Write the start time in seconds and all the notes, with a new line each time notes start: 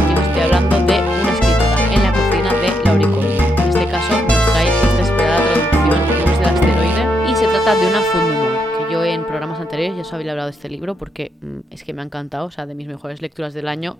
0.00 D2 G3 E4 G4 G5
0.16 D4, cowbell, high conga, low conga, low timbale, long guiro
0.34 A#3 C4 A#4 D5, high conga, low agogo
0.52 D2 D4, cowbell, high conga, low timbale, low agogo, short guiro
0.70 F3 F4 F5, cowbell, high conga, low timbale, short guiro
0.88 F3 F4 A4 F5, cowbell, high conga, low agogo, long guiro
1.06 A4 C5, high conga, low agogo
1.24 A3 A4 C5 D5, cowbell, high conga, low agogo, short guiro, claves
1.42 A1 A3 A4 C5 E5, high conga, short guiro
1.59 D5 F5, cowbell, high conga, low agogo, long guiro
1.77 A3 A4 A#4 C5 D5, high conga, low agogo, claves
1.95 G1 A4 D5, cowbell, high conga, low timbale, low agogo, short guiro
2.13 G3 G4 A4 C5 G5, high conga, short guiro
2.31 G4 A#4, cowbell, high conga, low agogo, long guiro, claves
2.50 A#3 A#4 D5, cowbell, high conga, low agogo
2.67 cowbell, high conga, short guiro
2.85 G2 G3 G4 G5, cowbell, high conga, low conga, low agogo, short guiro, claves
3.03 cowbell, high conga, low conga, long guiro
3.21 A#3 A#4 D5, high conga, low agogo
3.39 D2, cowbell, high conga, low timbale, low agogo, short guiro, claves
3.57 F3 F4 F5, cowbell, high conga, short guiro
3.75 F3 F4 A4 F5, cowbell, high conga, low agogo, long guiro
3.93 A4 C5, high conga, low agogo
4.11 A3 A4 C5 D5, cowbell, high conga, low agogo, short guiro, claves
4.28 A1 A3 A4 C5 E5, high conga, short guiro
4.47 cowbell, high conga, low agogo, long guiro
4.65 C4 F4 A#4 C5 D5, high conga, low agogo, claves
4.82 G1, cowbell, high conga, low timbale, low agogo, short guiro
5.00 G3 G4 A#4 D5 G5, high conga, short guiro
5.18 cowbell, high conga, low agogo, long guiro, claves
5.37 A#3 E4 A#4 D5, cowbell, high conga, low agogo
5.54 D4, cowbell, high conga, short guiro
5.72 D2 G3 F4 G4 G5, cowbell, high conga, low conga, high timbale, low agogo, short guiro, claves
5.84 high timbale
5.90 E4, cowbell, high conga, low conga, long guiro
5.96 low timbale
6.08 A#3 D4 A#4 D5, high conga, low timbale, low agogo
6.20 low timbale
6.26 D2 A#3, cowbell, high conga, low agogo, short guiro, claves
6.32 low timbale
6.44 F3 F4 F5, cowbell, high conga, low timbale, short guiro
6.56 low timbale
6.61 D2 D3 A3 C4 D4 F4 A4, low bongo, low conga, low timbale, long guiro, claves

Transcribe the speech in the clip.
Yo os estoy hablando de una escritora en la cocina de Laurie Colwyn. En este caso nos trae esta esperada traducción Libros del Asteroide y se trata de una food memoir, que yo en programas anteriores ya os había hablado de este libro porque mm, es que me ha encantado, o sea, de mis mejores lecturas del año,